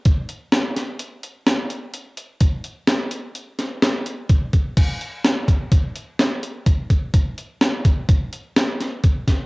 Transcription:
\new DrumStaff \with { instrumentName = "Drums" } \drummode { \time 5/4 \tempo 4 = 127 <hh bd>8 hh8 <hh sn>8 <hh sn>8 hh8 hh8 <hh sn>8 hh8 hh8 hh8 | <hh bd>8 hh8 <hh sn>8 hh8 hh8 <hh sn>8 <hh sn>8 hh8 <hh bd>8 <hh bd>8 | <cymc hh bd>8 hh8 <hh sn>8 <hh bd>8 <hh bd>8 hh8 <hh sn>8 hh8 <hh bd>8 <hh bd>8 | <hh bd>8 hh8 <hh sn>8 <hh bd>8 <hh bd>8 hh8 <hh sn>8 <hh sn>8 <hh bd>8 <hh bd sn>8 | }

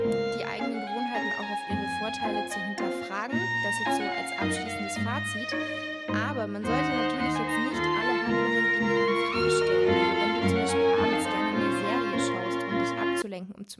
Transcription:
<<
  \new Staff \with { instrumentName = "Violin" } { \time 3/4 \key des \major \tempo 4 = 109 f''4 f''16 ges''16 aes''8 bes''8 aes''8 | aes''4. ees''8 f''8 r8 | bes''4 aes''16 ges''16 f''8 ees''16 ges''16 f''8 | ees''2~ ees''8 r8 |
\key bes \minor ges''4 ges''16 aes''16 bes''8 c'''8 a''8 | bes''4 bes''16 c'''16 des'''8 f'''8 ees''8 | f''4 f''16 ges''16 aes''8 a''16 f''16 c''8 | c''4 bes'4. r8 | }
  \new Staff \with { instrumentName = "Violin" } { \time 3/4 \key des \major r4 aes'4 aes'4 | r4 f'4 f'4 | r4 f'4 bes'4 | r4 des''4 c''4 |
\key bes \minor c''8 c''8 c''8 c''8 a'8 a'8 | bes'8 bes'8 bes'8 bes'8 bes'8 bes'8 | a'8 a'8 bes'8 bes'8 a'8 a'8 | f'8 f'8 f'8 f'8 f'8 f'8 | }
  \new Staff \with { instrumentName = "Viola" } { \time 3/4 \key des \major r4 des'4 des'4 | r4 c'4 c'4 | r4 des'4 ees'4 | r4 ees'4 ees'4 |
\key bes \minor ees'8 ees'8 ees'8 ees'8 f'8 f'8 | f'8 f'8 f'8 f'8 ges'8 ges'8 | f'8 f'8 des'8 des'8 ees'8 ees'8 | des'8 des'8 des'8 des'8 des'8 des'8 | }
  \new Staff \with { instrumentName = "Cello" } { \clef bass \time 3/4 \key des \major des,4 r2 | f,4 r2 | bes,4 r4 ges,4 | aes,4 r4 aes,4 |
\key bes \minor ees,4 ees,4 ees,4 | des,4 des,4 ees,4 | f,4 ges,4 f,4 | bes,4 bes,4 bes,4 | }
>>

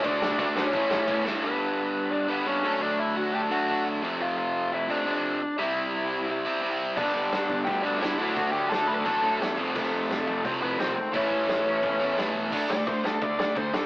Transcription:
<<
  \new Staff \with { instrumentName = "Lead electric guitar" } { \time 4/4 \key g \lydian \tempo 4 = 173 <d' d''>4 <d' d''>8 <cis' cis''>2 r8 | <b b'>2 <d' d''>8 <b b'>8 <cis' cis''>4 | <d' d''>8 <e' e''>8 <fis' fis''>8 <g' g''>8 <fis' fis''>4 r4 | <f' f''>8 <f' f''>4 <e' e''>8 <d' d''>2 |
<e' e''>2 r2 | <d' d''>2 <g' g''>8 <d' d''>8 <e' e''>4 | <fis' fis''>8 <g' g''>8 <a' a''>8 <b' b''>8 <a' a''>4 r4 | <a a'>2 <c' c''>8 <b b'>8 <c' c''>4 |
<cis' cis''>2. r4 | r8 d''8 c''8 a'8 d''8 d''8 c''8 a'8 | }
  \new Staff \with { instrumentName = "Overdriven electric guitar" } { \time 4/4 \key g \lydian <d a d' fis'>8 <d a d' fis'>8 <d a d' fis'>8 <d a d' fis'>8 <a, e a cis' e'>8 <a, e a cis' e'>8 <a, e a cis' e'>8 <a, e a cis' e'>8 | <g, d g b d'>2 <g, d g b d'>4. <d fis a d'>8~ | <d fis a d'>4. <d fis a d'>2 <f, c f a c'>8~ | <f, c f a c'>4. <f, c f a c'>2 r8 |
<c g c' e'>2 <c g c' e'>2 | <g, d g b d'>2 <g, d g b d'>4. <d fis a d'>8~ | <d fis a d'>4. <d fis a d'>2 <f a c' f'>8~ | <f a c' f'>4. <f a c' f'>2 r8 |
<a, e a cis' e'>2 <a, e a cis' e'>2 | <d a d'>8 <d a>8 <d a>8 <d a>8 <d a>8 <d a>8 <d a>8 <d a>8 | }
  \new Staff \with { instrumentName = "Overdriven electric guitar" } { \time 4/4 \key g \lydian <d a d'>8 <d a d'>8 <d a d'>8 <d a d'>8 <a, e a>8 <a, e a>8 <a, e a>8 <a, e a>8 | r1 | r1 | r1 |
r1 | <g, d g>2.~ <g, d g>8 <d a d'>8~ | <d a d'>2.~ <d a d'>8 <f, c f>8~ | <f, c f>2.~ <f, c f>8 r8 |
<a, e a>1 | <d a d'>8 <d a d'>8 <d a d'>8 <d a d'>8 <d a d'>8 <d a d'>8 <d a d'>8 <d a d'>8 | }
  \new Staff \with { instrumentName = "Overdriven electric guitar" } { \clef bass \time 4/4 \key g \lydian <d a d'>8 <d a d'>8 <d a d'>8 <d a d'>8 <a, e a>8 <a, e a>8 <a, e a>8 <a, e a>8 | <g, d g>2~ <g, d g>8 <g, d g>8 <g, d g>8 <d a d'>8~ | <d a d'>2 <d a d'>8 <d a d'>4 <f, c f>8~ | <f, c f>2 <f, c f>8 <f, c f>4 r8 |
<c g c'>2~ <c g c'>8 <c g c'>8 <c g c'>4 | <g, d g>2~ <g, d g>8 <g, d g>8 <g, d g>8 <d a d'>8~ | <d a d'>2 <d a d'>8 <d a d'>4 <f, c f>8~ | <f, c f>2 <f, c f>8 <f, c f>4 r8 |
<a, e a>2~ <a, e a>8 <a, e a>8 <a, e a>4 | <d a d'>8 <d a>8 <d a>8 <d a>8 <d a>8 <d a>8 <d a>8 <d a>8 | }
  \new Staff \with { instrumentName = "Picked electric bass" } { \clef bass \time 4/4 \key g \lydian d,4 d,8 d,8 a,,4 e,8 g,8 | r1 | r1 | r1 |
r1 | g,,8 g,,8 g,,8 g,,8 d,8 d,8 d,8 d,8 | d,8 d,8 d,8 d,8 a,,8 a,8 e,8 f,,8 | f,,8 f,,8 f,,8 f,,8 c,8 c,8 c,8 gis,,8 |
a,,8 a,,8 a,,8 a,,8 e,,8 e,8 e,8 e,,8 | d,8 d,8 d,8 d,8 d,8 d,8 d,8 d,8 | }
  \new DrumStaff \with { instrumentName = "Drums" } \drummode { \time 4/4 <bd cymr>8 sn16 bd16 <bd cymr>8 sn8 <bd cymr>8 sn8 <bd cymr>8 sn8 | r4 r4 r4 r4 | r4 r4 r4 r4 | r4 r4 r4 r4 |
r4 r4 r4 r4 | <cymc bd>4 <hho sn>8 bd8 <hho bd>4 <hho sn>4 | <hho bd>4 <hho sn>4 <hho bd>4 <hho sn>4 | <cymc bd>4 <hho sn>8 bd8 <hho bd>4 <hho sn>4 |
<hho bd>4 <hho sn>4 <hho bd>4 <hho sn>4 | <cymc bd>8 sn8 <cymc bd>8 sn8 <cymc bd>8 sn8 <cymc bd>8 sn8 | }
>>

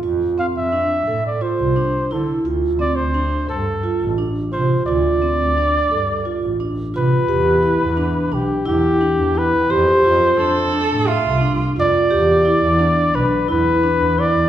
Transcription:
<<
  \new Staff \with { instrumentName = "Flugelhorn" } { \time 7/8 \key e \phrygian \tempo 4 = 87 r8 f''16 e''4 d''16 c''4 a'8 | r8 d''16 c''8. a'4 r8 c''8 | d''2~ d''8 r8 b'8~ | b'4. g'8 g'4 b'8 |
c''4. r4. d''8~ | d''4. b'8 b'4 d''8 | }
  \new Staff \with { instrumentName = "Cello" } { \time 7/8 \key e \phrygian r2. r8 | r2. r8 | r2. r8 | r2. r8 |
r4 a'4 f'8. r8. | r2. r8 | }
  \new Staff \with { instrumentName = "Vibraphone" } { \time 7/8 \key e \phrygian f'8 c'8 d'8 a'8 f'8 d'8 e'8 | f'8 c'8 d'8 a'8 f'8 d'8 f'8 | f'8 c'8 d'8 a'8 f'8 d'8 f'8 | g'8 e'8 d'8 d'8 e'8 d'8 e'8 |
g'8 f'8 d'8 d'8 e''8 d'8 f'8 | g'8 e'8 d'8 d'8 e'8 d'8 e'8 | }
  \new Staff \with { instrumentName = "Double bass" } { \clef bass \time 7/8 \key e \phrygian f,8 r16 f,8. a,8 r16 c,8 r16 d8 | d,8 r16 d,8. g,8 r16 a,,8 r16 c8 | d,8 r16 d,8. g,8 r16 a,,8 r16 c8 | e,8. e,8. b,,16 r16 e,8 r16 e,16 r16 e,16 |
f,8 f,8 f,8 r16 a,8 c,8 r16 f,16 r16 | e,8. e,8. b,,16 r16 e,8 r16 e,16 r16 e,16 | }
>>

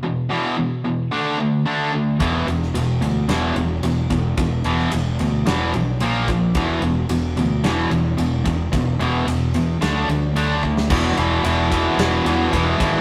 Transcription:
<<
  \new Staff \with { instrumentName = "Tonewheel organ" } { \time 4/4 \key d \lydian \tempo 4 = 110 r1 | r1 | r1 | r1 |
r1 | <e b fis'>1 | }
  \new Staff \with { instrumentName = "Distorted electric guitar" } { \clef bass \time 4/4 \key d \lydian <e, b,>8 <e, b, e>8 <e, b,>8 <e, b,>8 <d a d'>8 <d a>8 <d a d'>8 <d a>8 | <e, b, e>8 <e, b,>8 <e, b,>8 <e, b,>8 <e, b, e>8 <e, b,>8 <e, b,>8 <e, b,>8 | <e, b,>8 <e, b, e>8 <e, b,>8 <e, b,>8 <e, b, e>8 <e, b,>8 <ais, eis ais>8 <ais, eis>8 | <e, b, e>8 <e, b,>8 <e, b,>8 <e, b,>8 <e, b, e>8 <e, b,>8 <e, b,>8 <e, b,>8 |
<e, b,>8 <e, b, e>8 <e, b,>8 <e, b,>8 <d a d'>8 <d a>8 <d a d'>8 <d a>8 | <e, b, e>8 <e, b, e>8 <e, b, e>8 <e, b, e>8 <e, b, e>8 <e, b, e>8 <e, b, e>8 <e, b, e>8 | }
  \new Staff \with { instrumentName = "Distorted electric guitar" } { \clef bass \time 4/4 \key d \lydian <e, b,>8 <e, b, e>8 <e, b,>8 <e, b,>8 <d a d'>8 <d a>8 <d a d'>8 <d a>8 | <e, b, e>8 <e, b,>8 <e, b,>8 <e, b,>8 <e, b, e>8 <e, b,>8 <e, b,>8 <e, b,>8 | <e, b,>8 <e, b, e>8 <e, b,>8 <e, b,>8 <e, b, e>8 <e, b,>8 <ais, eis ais>8 <ais, eis>8 | <e, b, e>8 <e, b,>8 <e, b,>8 <e, b,>8 <e, b, e>8 <e, b,>8 <e, b,>8 <e, b,>8 |
<e, b,>8 <e, b, e>8 <e, b,>8 <e, b,>8 <d a d'>8 <d a>8 <d a d'>8 <d a>8 | <e, b, e>8 <e, b, e>8 <e, b, e>8 <e, b, e>8 <e, b, e>8 <e, b, e>8 <e, b, e>8 <e, b, e>8 | }
  \new Staff \with { instrumentName = "Fingered electric bass" } { \clef bass \time 4/4 \key d \lydian r1 | e,,8 e,,8 e,,8 d,8 e,,8 e,,8 e,,8 e,,8 | e,,8 e,,8 e,,8 d,8 e,,8 b,,8 ais,,4 | e,,8 e,,8 e,,8 d,8 e,,8 e,,8 e,,8 e,,8 |
e,,8 e,,8 e,,8 e,8 d,8 d,8 d,4 | e,,8 e,,8 e,,4 e,,8 e,8 e,,8 gis,,8 | }
  \new DrumStaff \with { instrumentName = "Drums" } \drummode { \time 4/4 r4 r4 r4 r4 | <bd cymr>8 cymr16 sn16 cymr8 cymr8 <cymr sn>8 cymr8 cymr8 <bd cymr>8 | <bd cymr>8 cymr16 sn16 cymr8 cymr8 <cymr sn>8 cymr8 cymr8 <bd cymr>8 | <bd cymr>8 cymr8 cymr8 cymr8 <cymr sn>8 cymr8 cymr8 <bd cymr>8 |
<bd cymr>8 cymr8 cymr8 cymr8 <cymr sn>8 cymr8 cymr8 bd16 sn16 | <cymc bd>8 cymr8 cymr8 <bd cymr>8 <cymr sn>8 cymr8 <bd cymr>8 <bd cymr sn>8 | }
>>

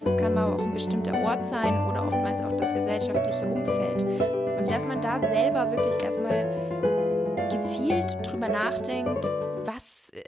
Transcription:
\new Staff \with { instrumentName = "Nylon-string guitar" } { \time 3/4 \key g \lydian \tempo 4 = 112 << { <fis' b'>4 <fis' a'>4 <d'' fis''>4 | <d'' a''>4 <d'' g''>4 <d'' fis''>4 | <cis'' e''>4 <b' d''>4 <b' e''>4 | \key e \mixolydian <d'' fis''>4 <cis'' e''>4 <b' d''>4 |
<a' cis''>4 <gis' b'>4 <d'' f''>4 | <cis'' fis''>4 <cis'' e''>4 d''32 cis''32 <b' d''>8. | } \\ { fis,16 d'16 fis16 d'16 a16 d'16 fis16 a16 b16 a16 fis16 a16 | g,16 d'16 b16 d'16 b16 d'16 b16 b'16 cis''16 b'16 d'16 b16 | b,16 d'16 g16 d'16 g16 d'16 g16 g'16 a'16 g'16 d'16 g16 | d16 d'16 a16 d'16 a16 d'16 a16 a'8 a'16 d'16 a16 |
e16 f'16 e'16 f'16 gis16 f'16 e'16 gis16 a16 gis16 e'16 gis16 | fis,16 fis'16 a16 fis'16 a16 fis'16 a16 a'16 d16 fis'16 a16 fis'16 | } >> }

